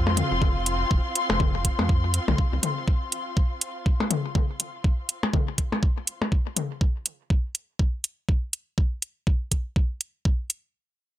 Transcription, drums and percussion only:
0.07 percussion blips medium
0.17 closed hi-hat medium
0.17 high tom medium
0.42 kick loud
0.42 high tom medium
0.66 closed hi-hat medium
0.91 kick loud
1.15 closed hi-hat medium
1.30 percussion blips medium
1.40 kick loud
1.40 high tom medium
1.65 kick medium
1.65 closed hi-hat medium
1.79 percussion blips medium
1.89 kick loud
2.14 closed hi-hat medium
2.28 high tom medium
2.28 percussion blips medium
2.38 kick loud
2.63 closed hi-hat medium
2.63 high tom medium
2.88 kick loud
3.12 closed hi-hat medium
3.37 kick loud
3.61 closed hi-hat medium
3.86 kick loud
4.00 percussion blips medium
4.11 closed hi-hat medium
4.11 high tom medium
4.35 kick loud
4.35 high tom soft
4.60 closed hi-hat medium
4.84 kick loud
5.09 closed hi-hat medium
5.23 percussion blips medium
5.33 kick loud
5.33 high tom medium
5.58 kick medium
5.58 closed hi-hat medium
5.72 percussion blips medium
5.83 kick loud
6.07 closed hi-hat medium
6.22 percussion blips medium
6.32 kick loud
6.56 closed hi-hat medium
6.56 high tom soft
6.81 kick loud
7.06 closed hi-hat medium
7.30 kick loud
7.55 closed hi-hat medium
7.79 kick loud
8.04 closed hi-hat medium
8.29 kick loud
8.53 closed hi-hat medium
8.78 kick loud
9.02 closed hi-hat medium
9.27 kick loud
9.52 kick medium
9.52 closed hi-hat medium
9.76 kick loud
10.01 closed hi-hat medium
10.25 kick loud
10.50 closed hi-hat medium

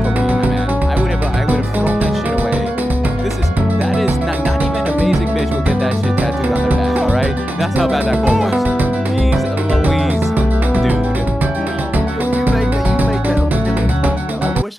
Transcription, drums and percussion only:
0.04 pandeiro soft
0.16 pandeiro medium
0.29 pandeiro medium
0.43 pandeiro medium
0.57 pandeiro soft
0.69 pandeiro medium
0.82 pandeiro medium
0.97 pandeiro medium
1.11 pandeiro soft
1.22 pandeiro medium
1.34 pandeiro medium
1.49 pandeiro medium
1.63 pandeiro soft
1.74 pandeiro medium
1.87 pandeiro medium
2.01 pandeiro medium
2.15 pandeiro soft
2.26 pandeiro medium
2.38 pandeiro medium
2.52 pandeiro medium
2.66 pandeiro soft
2.78 pandeiro medium
2.90 pandeiro medium
3.05 pandeiro medium
3.19 pandeiro soft
3.31 pandeiro medium
3.42 pandeiro medium
3.57 pandeiro medium
3.70 pandeiro soft
3.81 pandeiro medium
3.94 pandeiro medium
4.08 pandeiro medium
4.21 pandeiro soft
4.33 pandeiro medium
4.45 pandeiro medium
4.60 pandeiro medium
4.74 pandeiro soft
4.86 pandeiro medium
4.98 pandeiro medium
5.13 pandeiro medium
5.27 pandeiro soft
5.39 pandeiro medium
5.51 pandeiro soft
5.66 pandeiro medium
5.80 pandeiro soft
5.91 pandeiro medium
6.03 pandeiro medium
6.18 pandeiro medium
6.32 pandeiro soft
6.44 pandeiro medium
6.55 pandeiro medium
6.71 pandeiro medium
6.84 pandeiro soft
6.96 pandeiro medium
7.08 pandeiro soft
7.23 pandeiro medium
7.37 pandeiro soft
7.48 pandeiro medium
7.60 pandeiro medium
7.76 pandeiro medium
7.89 pandeiro soft
8.01 pandeiro medium
8.13 pandeiro medium
8.27 pandeiro medium
8.41 pandeiro soft
8.52 pandeiro medium
8.65 pandeiro medium
8.79 pandeiro medium
8.93 pandeiro soft
9.05 pandeiro medium
9.18 pandeiro medium
9.32 pandeiro medium
9.45 pandeiro soft
9.57 pandeiro medium
9.69 pandeiro soft
9.84 pandeiro medium
9.98 pandeiro soft
10.10 pandeiro medium
10.22 pandeiro medium
10.37 pandeiro medium
10.51 pandeiro soft
10.62 pandeiro medium
10.74 pandeiro medium
10.89 pandeiro medium
11.03 pandeiro soft
11.15 pandeiro medium
11.27 pandeiro medium
11.41 pandeiro medium
11.55 pandeiro soft
11.67 pandeiro medium
11.79 pandeiro medium
11.93 pandeiro medium
12.08 pandeiro soft
12.20 pandeiro medium
12.33 pandeiro medium
12.47 pandeiro medium
12.61 pandeiro soft
12.72 pandeiro medium
12.85 pandeiro medium
12.99 pandeiro medium
13.13 pandeiro soft
13.25 pandeiro medium
13.37 pandeiro soft
13.51 pandeiro medium
13.65 pandeiro soft
13.77 pandeiro medium
13.89 pandeiro medium
14.04 pandeiro medium
14.17 pandeiro soft
14.29 pandeiro medium
14.42 pandeiro medium
14.56 pandeiro medium

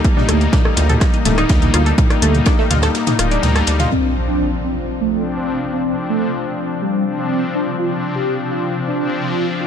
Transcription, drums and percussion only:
0.04 kick loud
0.04 closed hi-hat soft
0.04 ride medium
0.17 snare soft
0.17 mid tom loud
0.29 cross-stick medium
0.29 closed hi-hat loud
0.29 ride medium
0.41 closed hi-hat soft
0.41 ride soft
0.53 kick loud
0.53 snare loud
0.53 closed hi-hat soft
0.53 mid tom medium
0.53 ride medium
0.65 cross-stick medium
0.77 snare loud
0.77 closed hi-hat loud
0.77 ride medium
0.89 closed hi-hat soft
0.89 mid tom loud
0.89 ride soft
1.00 kick loud
1.00 cross-stick medium
1.00 snare loud
1.00 closed hi-hat soft
1.00 ride medium
1.14 closed hi-hat soft
1.25 snare loud
1.25 closed hi-hat loud
1.25 mid tom loud
1.25 ride medium
1.38 cross-stick medium
1.38 closed hi-hat soft
1.49 kick loud
1.49 snare loud
1.49 closed hi-hat soft
1.49 ride medium
1.62 closed hi-hat soft
1.62 mid tom medium
1.62 ride soft
1.74 cross-stick medium
1.74 closed hi-hat loud
1.74 ride medium
1.86 closed hi-hat soft
1.98 kick loud
1.98 closed hi-hat soft
1.98 mid tom loud
1.98 ride medium
2.10 cross-stick medium
2.10 closed hi-hat soft
2.22 closed hi-hat loud
2.22 ride medium
2.35 closed hi-hat soft
2.35 mid tom medium
2.46 kick loud
2.46 cross-stick medium
2.46 snare loud
2.46 closed hi-hat soft
2.46 ride medium
2.59 snare soft
2.71 snare loud
2.71 closed hi-hat loud
2.71 mid tom medium
2.71 ride medium
2.82 cross-stick medium
2.82 snare loud
2.82 closed hi-hat soft
2.82 ride medium
2.95 snare loud
2.95 closed hi-hat soft
2.95 ride medium
3.07 snare loud
3.07 closed hi-hat medium
3.07 mid tom medium
3.07 ride medium
3.19 cross-stick medium
3.19 closed hi-hat loud
3.19 ride medium
3.31 closed hi-hat soft
3.43 snare loud
3.43 closed hi-hat soft
3.43 mid tom medium
3.43 ride medium
3.56 cross-stick medium
3.56 snare medium
3.56 closed hi-hat soft
3.67 snare loud
3.67 closed hi-hat loud
3.67 ride medium
3.79 snare loud
3.79 closed hi-hat soft
3.79 mid tom medium
3.79 ride medium

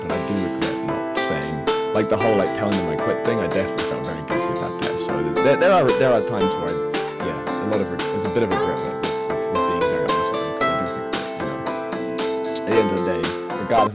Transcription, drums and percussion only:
0.09 kick loud
0.09 crash loud
0.09 tambourine soft
0.09 shaker medium
0.35 tambourine soft
0.35 shaker soft
0.62 snare loud
0.62 tambourine medium
0.62 shaker medium
0.88 kick medium
0.88 shaker soft
1.15 tambourine medium
1.15 shaker medium
1.41 tambourine soft
1.41 shaker medium
1.54 shaker medium
1.67 snare medium
1.67 tambourine medium
1.67 shaker medium
1.95 tambourine soft
1.95 shaker medium
2.20 shaker medium
2.46 tambourine soft
2.46 shaker soft
2.72 snare loud
2.72 tambourine medium
2.72 shaker medium
2.99 kick medium
2.99 shaker soft
3.25 kick loud
3.25 tambourine medium
3.25 shaker medium
3.51 kick loud
3.51 tambourine soft
3.51 shaker medium
3.64 shaker medium
3.78 snare loud
3.78 tambourine medium
3.78 shaker medium
4.04 tambourine soft
4.04 shaker medium
4.30 kick loud
4.30 shaker medium
4.56 tambourine soft
4.56 shaker soft
4.82 snare loud
4.82 tambourine medium
4.82 shaker medium
5.08 kick medium
5.08 shaker soft
5.35 tambourine medium
5.35 shaker medium
5.62 tambourine medium
5.62 shaker medium
5.75 shaker medium
5.88 snare loud
5.88 tambourine medium
5.88 shaker medium
6.15 tambourine medium
6.15 shaker medium
6.41 tambourine soft
6.41 shaker medium
6.67 tambourine soft
6.67 shaker soft
6.94 snare loud
6.94 tambourine medium
6.94 shaker medium
7.20 kick medium
7.20 tambourine soft
7.20 shaker medium
7.47 kick medium
7.47 tambourine medium
7.47 shaker medium
7.72 kick medium
7.72 tambourine soft
7.72 shaker medium
7.85 shaker medium
7.99 snare loud
7.99 tambourine medium
7.99 shaker medium
8.24 kick medium
8.24 tambourine medium
8.24 shaker soft
8.38 shaker soft
8.50 kick loud
8.50 tambourine soft
8.50 shaker medium
8.77 tambourine soft
8.77 shaker soft
9.03 snare loud
9.03 tambourine medium
9.03 shaker medium
9.30 kick medium
9.30 shaker soft
9.57 tambourine medium
9.57 shaker medium
9.82 tambourine soft
9.82 shaker medium
9.95 shaker medium
10.08 snare medium
10.08 tambourine medium
10.08 shaker medium
10.34 tambourine soft
10.34 shaker medium
10.60 tambourine soft
10.60 shaker medium
10.86 tambourine soft
10.86 shaker medium
11.13 snare loud
11.13 tambourine medium
11.13 shaker medium
11.40 kick medium
11.40 tambourine soft
11.40 shaker medium
11.66 kick medium
11.66 tambourine medium
11.66 shaker medium
11.92 kick medium
11.92 tambourine soft
11.92 shaker medium
12.05 shaker medium
12.18 snare medium
12.18 tambourine medium
12.18 shaker medium
12.44 tambourine soft
12.44 shaker medium
12.71 kick loud
12.71 tambourine soft
12.71 shaker medium
12.97 tambourine soft
12.97 shaker soft
13.23 snare loud
13.23 tambourine medium
13.23 shaker medium
13.49 kick medium
13.49 tambourine soft
13.49 shaker medium
13.76 tambourine medium
13.76 shaker medium

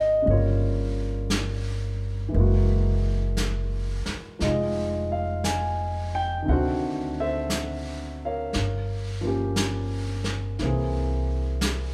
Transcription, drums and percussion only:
0.27 brush sweep soft
1.30 brush sweep soft
1.30 snare soft
1.30 hi-hat pedal soft
2.34 brush sweep soft
3.37 brush sweep soft
3.37 snare soft
3.37 hi-hat pedal soft
4.06 snare soft
4.40 brush sweep soft
4.40 snare soft
5.44 brush sweep soft
5.44 snare soft
5.44 hi-hat pedal soft
6.47 brush sweep soft
7.50 brush sweep soft
7.50 snare soft
7.50 hi-hat pedal soft
8.53 brush sweep soft
8.53 snare soft
9.56 brush sweep soft
9.56 snare soft
9.56 hi-hat pedal soft
10.24 snare soft
10.59 brush sweep soft
10.59 snare soft
11.61 brush sweep soft
11.61 snare soft
11.61 hi-hat pedal soft

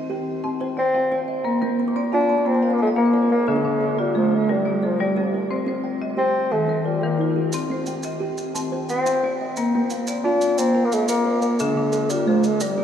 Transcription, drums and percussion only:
7.52 maracas medium
7.86 maracas medium
8.03 maracas medium
8.38 maracas medium
8.55 maracas medium
8.89 maracas medium
9.06 maracas medium
9.57 maracas medium
9.90 maracas medium
10.07 maracas medium
10.41 maracas medium
10.58 maracas medium
10.92 maracas medium
11.08 maracas medium
11.42 maracas medium
11.59 maracas medium
11.92 maracas medium
12.10 maracas medium
12.44 maracas medium
12.60 maracas medium

